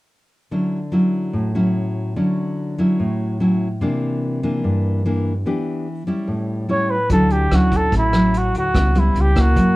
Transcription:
0.51 D3 F#3 C#4 E4
0.92 F#3 C#4 E4
1.33 A2
1.55 F#3 C#4 E4
2.16 D3 F#3 C#4 E4
2.78 F#3 C#4 E4
3.00 A2
3.40 F#3 C#4 E4
3.81 C3 E3 A#3 D4
4.43 E3 A#3 D4
4.64 G2
5.06 E3 A#3 D4
5.46 E3 B3 D4 G4
6.07 G3 C#4 E4
6.28 A2
6.69 G3 C#4 E4 C#5
6.90 B4
7.09 D2 D3 F#3 C#4 E4 A4, kick, closed hi-hat
7.30 G4, closed hi-hat
7.51 D2 F#3 C#4 E4 F#4, cross-stick, closed hi-hat
7.72 kick, closed hi-hat
7.76 A4
7.92 A1 A2, kick, closed hi-hat
7.97 E4
8.13 F#3 C#4 E4, cross-stick, closed hi-hat
8.34 F#4, closed hi-hat
8.54 D2, closed hi-hat
8.59 F#4
8.74 C#2 C#3 G3 B3 E4, kick, cross-stick, closed hi-hat
8.95 G3 B3 E4, closed hi-hat
9.15 C#2, closed hi-hat
9.21 G4
9.35 A#3 E4, kick, cross-stick, closed hi-hat
9.40 F#4
9.56 F#2 F#3, kick, closed hi-hat

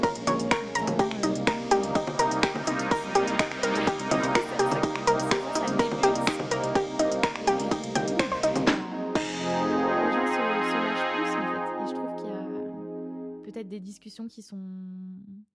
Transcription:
Already playing: G#3 A#3 C#4
0.03 A#4 A#5, kick, closed hi-hat, ride
0.15 A#1, closed hi-hat
0.27 A#1 C#5 C#6, closed hi-hat, low conga
0.39 A#1, closed hi-hat
0.51 A#4 A#5, finger snap, kick, closed hi-hat, ride
0.63 A#1
0.75 A#1 A#5 A#6, closed hi-hat
0.87 A#1, closed hi-hat, low conga
0.99 C3 G3 A#3 D#4 G4 G5, kick, closed hi-hat, ride
1.11 C2, finger snap
1.23 C2 D#4 D#5, closed hi-hat
1.35 C2, closed hi-hat
1.47 A#4 A#5, finger snap, kick, closed hi-hat, ride
1.59 C2
1.71 C2 G4 G5, closed hi-hat
1.83 C#2, closed hi-hat
1.95 D#4 D#5, kick, closed hi-hat, ride
2.07 C2, low conga
2.19 C2 A#4 A#5, closed hi-hat
2.31 C2, closed hi-hat
2.43 G4 G5, finger snap, kick, closed hi-hat, ride
2.55 C2, low conga
2.67 C2 D#4 D#5, closed hi-hat
2.79 C2, closed hi-hat
2.91 A#4 A#5, kick, closed hi-hat, ride
3.03 C2
3.15 C2 G4 G5, closed hi-hat
3.27 C2, closed hi-hat
3.39 D#4 D#5, finger snap, kick, closed hi-hat, ride
3.51 C2, finger snap
3.63 C2 A#4 A#5, closed hi-hat
3.75 C#2, closed hi-hat
3.87 G4 G5, kick, closed hi-hat, ride
3.99 C2, closed hi-hat
4.11 C2 D#4 D#5, closed hi-hat, low conga
4.23 C2, closed hi-hat
4.35 A#4 A#5, finger snap, kick, closed hi-hat, ride
4.47 C2
4.59 C2 G4 G5, closed hi-hat
4.71 C2, closed hi-hat, low conga
4.83 D#4 D#5, kick, closed hi-hat, ride
4.95 C2, finger snap
5.07 C2 A#4 A#5, closed hi-hat
5.20 C2, closed hi-hat
5.31 G4 G5, finger snap, kick, closed hi-hat, ride
5.43 C2
5.55 C2 D#4 D#5, closed hi-hat
5.68 C#2, closed hi-hat
5.79 A#4 A#5, kick, closed hi-hat, ride
5.91 C2, low conga
6.03 C2 G4 G5, closed hi-hat
6.15 C2, closed hi-hat
6.27 D#4 D#5, finger snap, kick, closed hi-hat, ride
6.39 C2, low conga
6.51 C2 A#4 A#5, closed hi-hat
6.63 C2, closed hi-hat
6.75 G4 G5, kick, closed hi-hat, ride
6.88 C2
6.99 C2 D#4 D#5, closed hi-hat
7.12 C2, closed hi-hat
7.23 A#4 A#5, finger snap, kick, closed hi-hat, ride
7.36 C2, finger snap
7.47 C2 G4 G5, closed hi-hat
7.60 C#2, closed hi-hat
7.71 D#4 D#5, kick, closed hi-hat, ride
7.84 C2, closed hi-hat
7.95 C2 G5 G6, closed hi-hat, low conga
8.08 C2, closed hi-hat
8.19 C5 C6, finger snap, kick, closed hi-hat, ride
8.32 C2 C5 C6
8.43 C2 D#4 D#5, closed hi-hat
8.56 C2, closed hi-hat, low conga
8.67 F1 F3 C4 D#4 G#4, kick, snare
9.15 F1 D#4, kick, crash

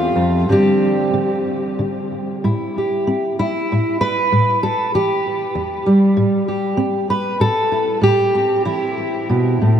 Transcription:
Already playing: E2 A3 C4 F4
0.16 F2
0.49 G2 D3 G3 C4 G4
1.13 D3
1.79 D3
2.44 A2 E4
2.78 G4
3.07 C4
3.39 E4
3.72 A2
4.01 B4
4.32 A2
4.63 A4
4.95 E3 G4
5.55 E2
5.86 G3
6.17 A2
6.48 G4
6.77 C4
7.10 B4
7.40 A2 A4
7.72 E4
8.01 A2 G4
8.35 C4
8.65 E3 E4
9.29 B2
9.62 A2

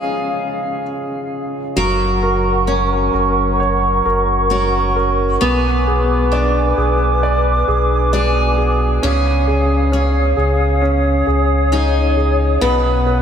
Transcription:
Already playing: C#3 F3 G#3 C#4 F4 G#4 C#5 D#5 F5
1.75 F#1 F#3 A#4 F#5 C#6
2.23 A#4
2.67 C#4 C#5
3.14 F#1 A#4
3.60 C#5
4.06 F#1 A#4
4.50 C#4 F#4 A#4 C#5
4.96 A#4
5.41 B1 B3 G#4 B4 G#5 D6
5.87 G#4
6.32 D4 D5
6.77 B1 G#4
7.23 D5
7.68 B1 G#4
8.13 D4 F#4 G#4 D5
8.58 G#4
9.03 C#2 C#3 C#4 G#4 C#5 F5 D#6
9.47 G#4
9.92 C#4
10.37 C#2 G#4
10.82 C#4
11.27 C#2 G#4
11.72 C#4 D#4 G#4
12.17 G#4
12.61 B1 B2 B3 B4 F#5
13.06 B4

